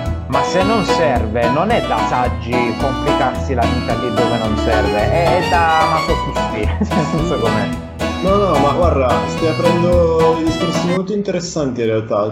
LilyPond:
<<
  \new Staff \with { instrumentName = "Fiddle" } { \time 4/4 \key e \mixolydian \tempo 4 = 219 r4 b'4 cis''4 b'8 r8 | r2 e''8 d''8 cis''8 c''8 | r4 cis''4 d''4 e''8 r8 | r4 cis''4 d''4 e''8 r8 |
d''8 e''8 fis''8 gis''8 fis''8 gis''8 a''8 ais''8 | gis''8 b''8 d'''8 cis'''8 b''8 r4. | r4 cis''4 d''4 e''8 r8 | r4 cis''4 d''4 e''8 r8 |
r4 b'4 cis''4 b'8 r8 | r2 e''8 d''8 cis''8 c''8 | }
  \new Staff \with { instrumentName = "Mandolin" } { \time 4/4 \key e \mixolydian r4 <b e' b' gis''>8 r4. <b e' b' gis''>8 r8 | r4 <b e' b' gis''>8 r4. <b e' b' gis''>8 r8 | r4 <b e' b' gis''>8 r4. <b e' b' gis''>8 r8 | r4 <b e' b' gis''>8 r4. <b e' b' gis''>8 r8 |
r4 <a fis' d'' a''>8 r4. <a fis' d'' a''>8 r8 | r4 <b e' b' gis''>8 r4. <b e' b' gis''>8 r8 | r4 <b e' b' gis''>8 r4. <b e' b' gis''>8 r8 | r4 <b e' b' gis''>8 r4. <b e' b' gis''>8 r8 |
r4 <b e' b' gis''>8 r4. <b e' b' gis''>8 r8 | r4 <b e' b' gis''>8 r4. <b e' b' gis''>8 r8 | }
  \new Staff \with { instrumentName = "Resonator guitar played with a steel bar" } { \time 4/4 \key e \mixolydian r4 b4 cis'4 b8 r8 | r2 e'8 d'8 cis'8 c'8 | r4 cis'4 d'4 e'8 r8 | r4 cis'4 d'4 e'8 r8 |
d'8 e'8 fis'8 gis'8 fis'8 gis'8 a'8 ais'8 | gis'8 b'8 d''8 cis''8 b'8 r4. | r1 | r1 |
r1 | r2 e'8 d'8 cis'8 c'8 | }
  \new Staff \with { instrumentName = "Five-string banjo" } { \time 4/4 \key e \mixolydian r4 <b e'>8 r4. <b e'>8 r8 | r4 <b e'>8 r4. <b e'>8 r8 | r4 <b e'>8 r4. <b e'>8 r8 | r4 <b e'>8 r4. <b e'>8 r8 |
r4 <a d' fis'>8 r4. <a d' fis'>8 r8 | r4 <b e'>8 r4. <b e'>8 r8 | r4 <b e'>8 r4. <b e'>8 r8 | r4 <b e'>8 r4. <b e'>8 r8 |
r4 <b e'>8 r4. <b e'>8 r8 | r4 <b e'>8 r4. <b e'>8 r8 | }
  \new Staff \with { instrumentName = "Steel-string acoustic guitar" } { \clef bass \time 4/4 \key e \mixolydian << { r4 <e gis b e'>8 <b e'>8 r4 <e gis b e'>8 <b e'>8 | r4 <e gis b e'>4 r4 <e gis b e'>4 | r4 <e gis b e'>8 <b e'>8 r4 <e gis b e'>4 | r4 <e gis b e'>4 r4 <e gis b e'>4 |
r4 <d a d' fis'>8 <d' fis'>8 r2 | r4 <e gis b e'>4 r4 <e gis b e'>8 <b e'>8 | r4 <e gis b e'>4 r4 <e gis b e'>4 | r4 <e gis b e'>4 r4 <e gis b e'>8 <b e'>8 |
r4 <e gis b e'>4 r4 <e gis b e'>8 <b e'>8 | r4 <e gis b e'>8 <b e'>8 r4 <e gis b e'>4 | } \\ { e,2 b,2 | e,2 b,2 | e,2 b,2 | e,2 b,2 |
d2 gis,4 fis,4 | e,2 b,2 | e,2 b,2 | e,2 b,2 |
e,2 b,2 | e,2 b,2 | } >> }
  \new Staff \with { instrumentName = "Upright bass" } { \clef bass \time 4/4 \key e \mixolydian e,2 b,,2 | e,2 b,,2 | e,2 b,,2 | e,2 b,,2 |
d,2 cis,4 d,4 | e,2 b,,2 | e,2 b,,2 | e,2 b,,2 |
e,2 b,,2 | e,2 b,,2 | }
>>